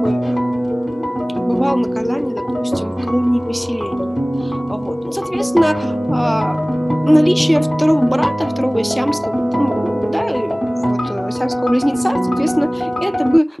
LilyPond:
<<
  \new Staff \with { instrumentName = "Felt piano" } { \time 4/4 \key gis \minor \tempo 4 = 91 << { r8 b''8 r2. | r8 cis'''8 r2. | b''8 r2. r8 | b''8 r2. r8 |
r16 dis'''8 r2. r16 | } \\ { dis''16 b'8 b'16 ais'16 b'16 b''16 dis''16 b'16 fis16 b''16 b'16 ais'16 b'16 b''16 dis''16 | cis''16 b'8 b'16 ais'16 b'16 cis'''16 cis''16 b'16 cis16 cis'''16 b'16 ais'16 b'16 cis'''16 cis''16 | r16 dis''16 b'16 dis16 dis''16 b''16 dis''16 b'16 b''16 dis''16 b'16 dis16 dis''16 b''16 dis''16 b'16 | r16 e''16 b'16 gis16 e''16 b''16 e''16 b'16 b''16 e''16 b'16 gis16 e''16 b''16 e''16 b'16 |
b''8 fis''16 b'16 fis''16 dis'''16 fis''16 b'16 b''16 dis'''16 fis''16 b'16 fis''16 dis'''16 fis''16 b'16 | } >> }
  \new Staff \with { instrumentName = "Felt piano" } { \time 4/4 \key gis \minor \tuplet 3/2 { b,8 b4 r4 b8 fis8 b4 r4 b8 } | \tuplet 3/2 { fis,8 b4 r4 b8 cis8 b4 r4 b8 } | \tuplet 3/2 { gis,8 b4 dis'4 b8 dis8 b4 dis'4 b8 } | \tuplet 3/2 { gis,8 b4 r4 b8 gis,8 gis4 r4 b8 } |
\tuplet 3/2 { b,8 b4 r4 b8 fis8 b4 r4 b8 } | }
>>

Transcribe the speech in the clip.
бы отбывал наказание, допустим, в колонии поселения. Вот. Ну, соответственно, а, наличие второго брата, второго сиамского, ну, ну, да, вот, э, сиамского близнеца, соответственно, это бы